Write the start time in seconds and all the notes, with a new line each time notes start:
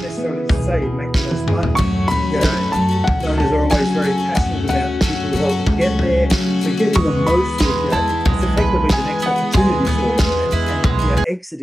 Already playing: E3 E4 G#4 E5
0.17 B3
0.49 B1 G#4, kick, floor tom
0.82 B2
1.14 E2 E4, kick, snare
1.31 high tom
1.48 G#4, mid tom
1.61 E2, floor tom
1.75 F#2 F#3 A3 C#4 F#4 C#6, kick, floor tom
1.81 A3
2.08 F#3 A3 C#4 B5, floor tom
2.12 C#4 F#4
2.41 F#2 F#3 A3 C#4 F#4 A4, kick, snare
2.72 F#2 F#3 A3 C#4 F#4 A5
2.77 F#3
2.89 A3 C#4 F#4
3.04 C#2 F#5, kick, floor tom
3.20 A3 C#4 F#4
3.38 C#4 A5, floor tom
3.70 C#3 F#3 A3 C#4 F#4 G#5, kick, snare
4.02 F#3 A3 C#4 F#4 A4
4.18 A3 C#4 F#4
4.35 F#2 F#3 A3 C#4 F#4 F#5, kick, floor tom
4.68 F#3 A3 C#4 F#4 F#5, floor tom
5.01 F#2 F#3 A3 C#4 F#4 A4, kick, snare
5.33 F#2 F#3 A3 C#4
5.37 F#4
5.49 A3 C#4 F#4
5.66 C#2, kick, floor tom
5.81 A3 C#4 F#4
5.99 C#4, floor tom
6.30 C#3 F#3 A3 C#4 F#4, kick, snare
6.61 D3 F#3 A3 C#4 F#4
6.77 A3 C#4 F#4
6.93 E2 B2 E3 G#3 B3 G#4 C#6, kick, floor tom
7.26 E3 G#3 B3 G#4 B5, floor tom
7.58 E2 B2 E3 G#3 B3 G#4, kick, snare
7.90 E2 E3 G#3 B3 E4 G#4 A5
8.08 E3 G#3 B3
8.25 B1 G#3, kick, floor tom
8.41 E3 G#3 B3
8.57 B4, floor tom
8.89 E2 B2 E3 G#3 B3 G#4 G#5, kick, snare
9.20 E3 G#3 B3 G#4
9.26 F#5
9.36 E3 G#3 B3 G#4
9.52 E2 B2 E3 G#3 B3 G#4 G#5, kick, floor tom
9.85 E3 G#3 B3 G#4, floor tom
10.18 E2 B2 E3 G#3 B3 G#4, kick, snare
10.51 E2 E3 G#3 B3 E4 G#4
10.66 E3 G#3 B3 G#4
10.84 B1 G#3, kick, floor tom
10.99 E3 G#3 B3 G#4
11.16 D2 G#4, floor tom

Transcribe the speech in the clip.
necessarily say make the most money. You know, yeah, yeah. Business owners are always very passionate about the people who help them get there. So getting the most of, you know, it, it's effectively the next opportunity for them. And and yeah, exit